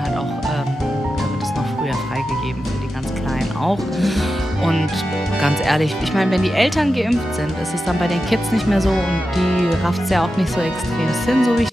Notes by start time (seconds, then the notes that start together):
0.04 B2 F3 A3 D4 F5, ride
0.30 G5
0.41 B2 C3 F3 A3 D4 A5, snare, hi-hat pedal, ride
0.66 F#5, ride
0.79 A#2 D3 G#3 C4 D4 G#4 G5, ride
0.91 G#2
1.04 F2 A#5
1.16 G2 A#2 G#3 C4 D4 C6, snare, hi-hat pedal, ride
1.41 G#5, ride
1.54 A2 C3 G3 A3 B3 C4 G4 B4 G5, ride
1.78 A5, muted upright bass stroke
1.89 A1 A3 C4 G4 B4 B5, snare, hi-hat pedal, ride
1.94 C6
2.15 A#5, ride
2.28 B1 A3 C4 G4 B4 B5, ride
2.65 G1 A3 C4 G4 B4, snare, hi-hat pedal, ride
2.90 ride
3.02 F#1 E3 F#3 A3 C4 E4 A4, ride
3.27 snare
3.40 A1 F#3 C4 E4 A4, snare, hi-hat pedal, ride
3.76 D2 D3 D#3 F#3 C4 D#4, snare
3.91 snare
4.03 snare
4.14 D#2 D3 F#3 A3 C4 D#4 F#4, snare, hi-hat pedal
4.18 D#4 A4 C5 F#5
4.39 kick, crash
4.51 G2 F#3 B3 D4 G4
4.56 D4 B4 F#5 G5
4.88 F#2 G2 D3 F#3 A3 B3 D4 G#5, hi-hat pedal, ride
4.93 G4 D5 F#5 A5
5.10 G3 D4 F#4 B4, ride
5.26 G2 D3 F#3 G3 A3 B3, ride
5.30 D4 G4 D5 F#5 A5
5.48 G3 D4 F#4 B4, snare
5.63 G2 A2 F#3 B3 D4, hi-hat pedal, ride
5.87 B3 D4 F#4 G4 B4 G5, ride
5.99 B2 F#3 A3 C4 D#4, ride
6.04 C4 F#4 A4 D#5
6.37 G2 B2 A3 C4 D#4, hi-hat pedal, ride
6.62 ride
6.74 F#2 B2 A3 C4, ride
6.78 D#4
7.11 D#2 B2 A3 C4 D#4 F#4 F#5, hi-hat pedal, ride
7.16 D#4 A4 C5
7.36 ride
7.48 E2 E3 G3 B3 D4 G4 F#5 G5, ride
7.52 D4 F#4 B4
7.86 D2 B2 D3 E3 G3 A3 D4 F#4, hi-hat pedal, ride
7.90 G4 D5 F#5 A5
8.10 snare, ride
8.22 A1 E3 G3 G4, ride
8.26 B3 D4 F#4 B4 G5
8.47 B3 D4 F#4 F#5, snare
8.51 D4 G4 B4
8.59 B1 E3 G3 B3 D4 E4 D#5, hi-hat pedal, ride
8.64 D4 F#4 G4 B4 E5
8.84 E3 G#3 C#4 E5 C#6, kick, crash
8.89 B4 G#5
8.98 C#2 C#3 B3 E4
9.02 G#4
9.24 B2 E3 A#3 G#4 C#5 E5 A#5
9.34 E2 C#3 B3 E4 G#4, hi-hat pedal, ride
9.59 muted upright bass stroke, ride
9.71 F#2 F#3 A#3 E4 G#4, ride
9.96 F#3 A#3 E4 G#4
10.09 G#2 C#3 E3 F#3 G#3 A#3 E4 G#4 A#4 C#5, hi-hat pedal, ride
10.13 E4 G#5
10.34 ride
10.46 A#2 B2 D#3 F#3 A#3 D#4 F#4 B4, ride
10.51 F#4 B4 D#5 A#5
10.70 muted upright bass stroke, snare
10.80 A#2 A#5
10.84 B2 D#3 F#3 A#3 D#4, hi-hat pedal, ride
10.90 F#4 D#5 A#5 B5
11.06 F#3 B3 D#4 C#5, snare, ride
11.20 D#2 B2 D#3 F#3 A#3 B3, ride
11.25 D#4 F#4 D#5 A#5 B5
11.57 F#2 B2 F#3 A#3 B3 D#4, hi-hat pedal, ride
11.61 D#3 F#3 F#4 D#5 A#5 B5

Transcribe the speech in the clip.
halt auch, ähm, da wird es noch früher freigegeben für die ganz Kleinen auch. Mhm. Und ganz ehrlich, ich meine, wenn die Eltern geimpft sind, ist es dann bei den Kids nicht mehr so und die rafft's ja auch nicht so extrem hin, so wie ich